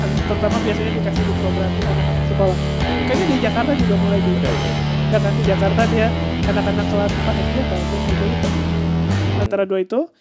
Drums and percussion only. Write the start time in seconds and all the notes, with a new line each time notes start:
0.17 kick
0.50 snare, open hi-hat
1.16 kick, open hi-hat
1.82 kick, open hi-hat
2.47 open hi-hat
2.80 kick
3.13 snare, open hi-hat
3.79 kick, open hi-hat
4.45 kick, crash
5.12 open hi-hat
5.44 kick
5.78 snare, open hi-hat
6.43 kick, open hi-hat
6.77 snare
7.09 kick, open hi-hat
7.76 open hi-hat
8.09 kick
8.42 snare, open hi-hat
9.09 snare
9.25 high tom
9.42 mid tom